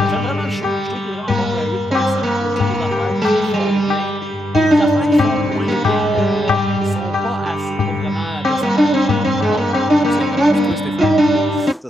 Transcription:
0.00 1.85 G2 soft
0.00 2.46 D3 medium
0.00 0.59 G3 medium
0.00 0.90 G3 medium
0.59 1.23 G3 soft
0.59 0.93 G4 soft
0.64 tabla na medium
0.95 1.26 G4 soft
1.23 3.09 G3 soft
1.28 1.91 A#3 medium
1.28 tabla tin medium
1.28 tabla ge medium
1.85 4.32 G2 medium
1.91 2.23 C4 medium
1.95 tabla na medium
2.23 2.55 A#3 medium
2.46 4.94 D3 soft
2.56 3.19 A#3 medium
2.60 tabla tin medium
2.60 tabla ge medium
2.91 3.22 G4 soft
2.91 tabla na soft
3.10 3.70 G3 soft
3.22 3.53 G#3 medium
3.22 tabla na medium
3.54 4.16 G3 medium
3.70 5.55 G3 medium
3.90 tabla na medium
4.22 4.52 G4 soft
4.32 6.77 G2 soft
4.55 4.71 D#4 medium
4.55 tabla tin medium
4.55 tabla ge medium
4.71 5.11 D4 medium
4.95 7.40 D3 medium
5.12 5.18 D4 medium
5.18 5.64 C4 medium
5.18 tabla na medium
5.18 tabla ge medium
5.51 6.17 G3 soft
5.51 5.82 G4 soft
5.51 tabla te soft
5.68 5.84 A#3 medium
5.84 6.51 G#3 medium
5.84 tabla na medium
5.84 tabla ge medium
6.17 8.02 G3 medium
6.17 6.48 G4 soft
6.17 tabla ge soft
6.48 7.42 G3 medium
6.48 tabla na medium
6.48 tabla ge medium
6.77 9.25 G2 medium
6.81 7.12 G4 soft
7.13 7.44 G4 soft
7.13 tabla na medium
7.41 9.87 D3 medium
7.46 7.76 G4 soft
7.79 8.10 G4 soft
7.79 tabla tin medium
7.79 tabla ge medium
8.02 8.64 G3 medium
8.45 8.61 C4 medium
8.45 tabla na medium
8.63 10.49 G3 medium
8.63 8.77 A#3 medium
8.78 8.93 D4 medium
8.94 9.09 C4 medium
9.09 9.24 A#3 medium
9.09 tabla tin medium
9.09 tabla ge medium
9.25 11.72 G2 medium
9.25 9.42 C4 medium
9.41 9.57 G#3 medium
9.41 tabla na soft
9.57 9.74 A#3 medium
9.73 9.90 C4 medium
9.73 tabla na medium
9.87 11.73 D3 medium
9.87 10.04 D4 medium
10.05 10.20 A#3 medium
10.05 tabla na medium
10.21 10.37 C4 medium
10.37 10.53 D4 medium
10.37 tabla te medium
10.49 11.10 G3 medium
10.53 10.69 A#3 medium
10.53 tabla te medium
10.71 tabla ke medium
10.87 tabla te soft
10.99 11.17 D#4 medium
10.99 11.03 F4 medium
11.03 tabla tin medium
11.03 tabla ge medium
11.10 11.73 G3 medium
11.18 11.67 D4 medium
11.35 11.65 G4 soft
11.67 11.73 C4 medium
11.67 tabla te medium

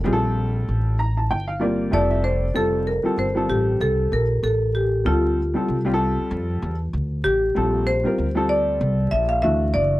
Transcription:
0.00 1.89 A4 medium
0.04 0.65 A#1 loud
0.04 0.92 G3 medium
0.04 0.93 C4 medium
0.04 0.93 F4 medium
0.04 0.13 G#4 medium
0.13 0.97 A4 medium
0.68 1.28 A1 medium
0.99 1.16 A#5 medium
1.17 1.30 A5 medium
1.31 1.90 G1 medium
1.31 1.47 G5 medium
1.48 1.60 F5 medium
1.60 1.89 G3 medium
1.60 1.93 A#3 medium
1.60 1.90 C4 medium
1.60 1.91 F4 medium
1.60 1.90 D5 medium
1.91 2.52 F1 loud
1.91 2.44 G3 medium
1.91 2.44 C4 medium
1.91 2.45 F4 medium
1.91 2.45 A4 medium
1.91 2.22 D5 medium
1.91 2.09 E5 medium
2.10 2.23 E5 medium
2.24 2.56 C5 medium
2.24 2.53 D5 medium
2.54 3.02 F1 medium
2.54 2.87 G3 medium
2.54 2.88 C4 medium
2.54 2.88 F4 medium
2.54 2.88 A4 medium
2.54 2.89 A4 medium
2.87 3.01 A#4 medium
3.03 3.24 G3 medium
3.03 3.25 C4 medium
3.03 3.25 F4 medium
3.03 3.25 A4 medium
3.03 muted upright bass stroke soft
3.18 3.48 G1 medium
3.18 3.33 C5 medium
3.35 4.21 G3 medium
3.35 4.21 C4 medium
3.35 4.22 F4 medium
3.35 4.22 A4 medium
3.49 3.79 A1 medium
3.49 3.64 G4 medium
3.80 4.10 C2 medium
3.80 4.13 A4 medium
4.12 4.42 A#1 medium
4.12 4.42 A#4 medium
4.43 5.02 A1 medium
4.43 4.72 A4 medium
4.75 4.89 G4 medium
5.05 5.52 D2 loud
5.05 5.38 G3 medium
5.05 5.38 C4 medium
5.05 5.39 F4 medium
5.05 7.21 F4 medium
5.05 5.39 A4 medium
5.54 5.75 G3 medium
5.54 5.75 C4 medium
5.54 5.75 F4 medium
5.54 5.76 A4 medium
5.54 muted upright bass stroke soft
5.68 6.15 C2 medium
5.85 6.71 G3 medium
5.85 6.71 C4 medium
5.85 6.72 F4 medium
5.85 5.92 G4 medium
5.94 6.75 A4 loud
6.17 muted upright bass stroke soft
6.31 6.60 F2 medium
6.62 6.92 E2 medium
6.93 7.23 D2 medium
7.24 7.54 A1 medium
7.24 7.89 G4 loud
7.55 8.03 A#1 medium
7.55 7.88 G3 medium
7.55 7.88 C4 medium
7.55 7.88 F4 medium
7.55 7.89 A4 medium
7.87 8.51 C5 medium
8.03 8.24 G3 medium
8.03 8.25 C4 medium
8.03 8.25 F4 medium
8.03 8.26 A#4 medium
8.03 muted upright bass stroke soft
8.18 8.78 D2 medium
8.35 9.21 G3 medium
8.35 9.21 C4 medium
8.35 9.22 F4 medium
8.35 9.22 A4 medium
8.49 9.08 D5 loud
8.81 9.10 C2 loud
9.11 9.42 A#1 medium
9.11 9.28 E5 medium
9.29 9.43 F5 medium
9.42 9.73 D2 medium
9.42 9.94 E3 medium
9.42 9.95 A3 medium
9.42 9.95 D4 medium
9.42 9.95 F#4 medium
9.42 9.75 E5 loud
9.74 10.00 F#1 medium
9.74 10.00 D5 loud

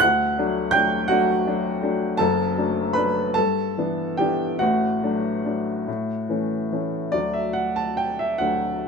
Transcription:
0.00 0.36 D2 medium
0.00 0.69 F#5 loud
0.00 0.72 F#6 loud
0.38 0.70 F#3 medium
0.38 0.70 A3 medium
0.38 0.71 D4 medium
0.71 1.07 F#3 medium
0.71 1.07 A3 medium
0.71 1.07 G5 medium
0.71 1.09 G6 loud
0.75 1.07 D4 medium
1.08 1.44 F#3 medium
1.08 1.44 A3 medium
1.08 1.44 D4 medium
1.08 2.16 F#4 medium
1.08 2.19 F#5 loud
1.47 1.80 F#3 medium
1.47 1.80 A3 medium
1.47 1.80 D4 medium
1.83 2.16 F#3 medium
1.83 2.17 A3 medium
1.83 2.17 D4 medium
2.17 2.57 F#1 medium
2.17 2.57 F#2 medium
2.17 2.92 A4 medium
2.17 2.95 A5 loud
2.58 2.93 F#3 medium
2.58 2.93 A3 medium
2.58 2.93 D4 medium
2.93 3.33 F#3 soft
2.93 3.33 A3 soft
2.93 3.33 D4 medium
2.93 3.33 B4 medium
2.93 3.35 B5 medium
3.34 3.77 G2 medium
3.34 4.15 A4 medium
3.34 4.18 A5 loud
3.78 4.15 E3 soft
3.78 4.16 B3 soft
3.78 4.16 D4 soft
4.17 4.58 E3 soft
4.17 4.58 B3 soft
4.17 4.58 D4 medium
4.17 4.58 G4 medium
4.17 4.60 G5 medium
4.59 5.01 A1 medium
4.59 5.02 A2 medium
4.59 6.67 F#4 medium
4.59 6.71 F#5 medium
5.03 5.41 F#3 soft
5.03 5.41 A3 soft
5.03 5.41 D4 soft
5.45 5.83 F#3 soft
5.45 5.84 A3 soft
5.45 5.84 D4 soft
5.88 6.29 A2 medium
6.29 6.68 E3 soft
6.29 6.68 A3 soft
6.29 6.68 C#4 soft
6.72 7.10 E3 soft
6.72 7.10 A3 soft
6.72 7.10 C#4 soft
7.12 8.37 D2 soft
7.12 8.37 F#3 soft
7.12 8.37 A3 soft
7.12 8.38 D4 soft
7.12 7.34 D5 medium
7.33 7.56 E5 medium
7.53 7.76 F#5 medium
7.76 7.98 A5 medium
7.97 8.19 G5 medium
8.19 8.41 E5 medium
8.38 8.87 D2 soft
8.38 8.87 F#3 soft
8.38 8.87 A3 soft
8.38 8.87 D4 soft
8.38 8.87 F#5 medium

